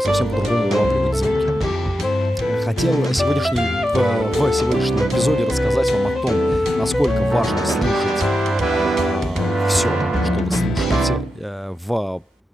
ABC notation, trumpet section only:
X:1
M:4/4
L:1/8
Q:"Swing" 1/4=155
K:C
V:1 name="Trumpet section"
z8 | z8 | z8 | z8 |
z4 z [^F,B,^DA] [F,B,DA]2 | [B,DG]2 [G,DEc]2 [G,DEB]3 z | [A,DFB]6 z2 | [Gdec'] z6 z |]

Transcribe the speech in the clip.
совсем по-другому улавливать звуки. Хотел сегодняшний, в, в сегодняшнем эпизоде рассказать вам о том, насколько важно слушать э, а, все, что вы слушаете, э, в,